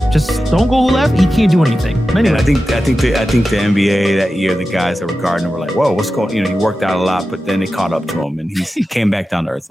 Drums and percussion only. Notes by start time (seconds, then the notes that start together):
0.28 cross-stick, high conga, shaker
0.45 high conga, shaker
0.58 kick, shaker
0.75 high conga
0.89 cross-stick, low conga, shaker
1.05 mid tom, shaker
1.19 kick, cross-stick, low conga, shaker
1.35 high conga
1.49 high conga, shaker
1.65 cross-stick, shaker
1.79 kick, shaker
1.95 mid tom, high conga
2.09 cross-stick, shaker
2.25 high conga, shaker
2.39 kick, snare, low conga, shaker
2.55 snare
2.68 snare, open hi-hat, high conga, shaker
2.86 high conga, shaker
2.98 kick, snare, shaker
3.15 snare, high conga
3.29 snare, low conga, shaker
3.45 snare, shaker
3.59 cross-stick, low conga, shaker
3.75 high conga
3.89 high conga, shaker
4.05 cross-stick, shaker
4.20 shaker
4.36 high conga
4.49 cross-stick, shaker
4.66 high conga, shaker
4.79 low conga, shaker
5.08 cross-stick, high conga, shaker
5.26 high conga, shaker
5.38 shaker
5.55 high conga
5.69 cross-stick, low conga, shaker
5.84 shaker
5.99 cross-stick, low conga, shaker
6.15 high conga
6.29 high conga, shaker
6.45 cross-stick, shaker
6.60 shaker
6.76 high conga
6.89 cross-stick, shaker
7.06 high conga, shaker
7.19 low conga, shaker
7.49 cross-stick, high conga, shaker
7.66 high conga, shaker
7.78 shaker
7.95 high conga
8.09 cross-stick, low conga, shaker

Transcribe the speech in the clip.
Just don't go left. He can't do anything. Anyway, and I think I think the I think the NBA that year, the guys that were guarding him were like, "Whoa, what's going?" You know, he worked out a lot, but then it caught up to him, and he came back down to earth